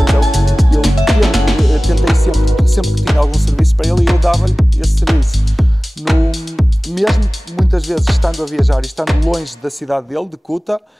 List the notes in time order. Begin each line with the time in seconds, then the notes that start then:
Already playing: A3 C#4 E4 G#4 A4 C#5 F#5 G#5 G#6
0.08 kick, clap, closed hi-hat, shaker
0.22 A5, open hi-hat, shaker
0.34 F#1, open hi-hat, shaker
0.47 closed hi-hat, shaker
0.59 kick, closed hi-hat, shaker
0.72 closed hi-hat, shaker
0.84 F#1, snare, open hi-hat, shaker
0.97 E5, closed hi-hat, shaker
1.08 E5, kick, snare, clap, closed hi-hat, shaker
1.22 C#4 E4 G#4 A4, snare, closed hi-hat, shaker
1.33 F#1 C#4 E4 G#4 A4 F#5, snare, open hi-hat, shaker
1.48 snare, closed hi-hat, shaker
1.59 D#4 F#4 A#4 B4, kick, crash
1.84 G#1, open hi-hat
1.97 closed hi-hat
2.08 kick, clap
2.34 G#1, open hi-hat
2.47 closed hi-hat
2.59 kick
2.72 closed hi-hat
2.84 G#1, open hi-hat
2.97 closed hi-hat
3.08 kick, clap
3.22 closed hi-hat
3.34 G#1, open hi-hat
3.47 closed hi-hat
3.59 kick
3.84 G#1, open hi-hat
3.97 kick, closed hi-hat
4.08 kick, clap
4.22 open hi-hat
4.34 G#1, open hi-hat
4.47 closed hi-hat
4.59 kick
4.72 closed hi-hat
4.84 G#1, open hi-hat
4.97 closed hi-hat
5.08 kick, clap
5.22 closed hi-hat
5.34 G#1, open hi-hat
5.47 closed hi-hat
5.59 kick
5.84 open hi-hat
5.97 closed hi-hat
6.08 kick, clap
6.34 open hi-hat
6.47 closed hi-hat
6.59 kick
6.72 closed hi-hat
6.84 open hi-hat
6.97 closed hi-hat
7.08 kick, clap
7.22 closed hi-hat
7.34 open hi-hat
7.47 closed hi-hat
7.59 kick
7.84 open hi-hat
7.97 kick, closed hi-hat
8.08 kick, clap
8.22 open hi-hat
8.34 open hi-hat
8.47 closed hi-hat
8.59 kick
8.72 closed hi-hat
8.84 open hi-hat
8.97 closed hi-hat
9.08 kick, clap
9.22 closed hi-hat
9.34 open hi-hat
9.47 closed hi-hat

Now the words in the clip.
Então eu uh, tentei sempre, sempre que tinha algum serviço para ele, eu dava-lhe esse serviço. No, mesmo muitas vezes estando a viajar e estando longe da cidade dele, de Kuta,